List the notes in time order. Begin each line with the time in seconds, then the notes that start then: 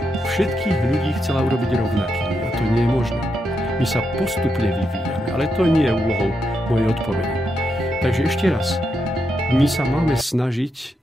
Already playing: F2 A3 F5 G5 A5
0.01 F1 C4 G4
0.14 F5, high conga
0.24 F3 A4, low agogo
0.37 F5
0.48 A3 G4, low conga
0.60 A4
0.70 F2 C3 G4 A4, low agogo
0.82 G4
0.93 C4 G4, low agogo
1.05 F5
1.16 F3 A3, high conga
1.29 F5
1.39 C4, low conga, low agogo
1.51 F5, high conga
1.62 F1 F2 A3 F4 D#5 A5
1.74 F4, high conga, low agogo
1.84 F1 D#4 F4
1.97 D#5, high conga
2.08 F3 A4, low agogo
2.21 D#5
2.30 A3 F4, low conga
2.43 A4
2.53 A#1 A#2 F3 A#3 D4 F4 D5 A#5, low agogo
2.65 F4
2.77 D4 F4, low agogo
2.89 D5
2.99 muted steel-string acoustic guitar stroke, high conga
3.12 D5
3.23 low conga, low agogo
3.34 D5, high conga
3.45 F1 F2 A3 G4 G5 A5
3.58 G4, high conga, low agogo
3.68 F1 C4 G4
3.81 F5, high conga
3.90 F3 A4, low agogo
4.03 F5
4.13 A3 G4, low conga
4.26 A4
4.36 F2 C3 G4 A4, low agogo
4.49 G4
4.59 C4 G4, low agogo
4.72 F5
4.82 F3 A3, high conga
4.95 F5
5.05 C4, low conga, low agogo
5.18 high conga
5.28 F1 F2 A3 F4 D#5 F5, low conga
5.40 F4, low agogo
5.51 F1 D#4 F4
5.64 D#5, high conga
5.75 F3, low agogo
5.87 D#5
5.97 A3 F4, low conga
6.10 A4
6.20 A#1 A#2 A#3 F4 D5 F5 A#5, low agogo
6.32 F4
6.42 F4, low agogo
6.54 D5
6.66 A2, high conga
6.78 D5
6.89 G2, low conga, low agogo
7.00 D5, high conga
7.10 F1 F2 A3 G4 G5 A5
7.23 G4, high conga, low agogo
7.33 F1 C4 G4
7.46 F5, high conga
7.57 F3 A4, low agogo
7.69 F5
7.78 A3 G4, low conga
7.92 A4
8.01 F2 C3 G4 A4, low agogo
8.15 G4
8.25 C4 G4, low agogo
8.38 F5
8.47 F3 A3, high conga
8.60 F5
8.70 C4, low conga, low agogo
8.83 F5, high conga
8.93 F1 F2 A3 F4 D#5
9.06 muted clean electric guitar stroke, high conga, low agogo
9.15 F1 D#4 F4
9.29 D#5, high conga
9.38 G2 A4, low agogo
9.51 D#5
9.62 A2 F4, low conga
9.74 A4
9.85 A#1 A#2 A#3 F4 D5 A#5, low agogo
9.97 F4
10.08 D4 F4, low agogo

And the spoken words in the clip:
Všetkých ľudí chcela urobiť rovnakými a to nie je možné. My sa postupne vyvíjame, ale to nie je úlohou mojej odpovede. Takže ešte raz, my sa máme snažiť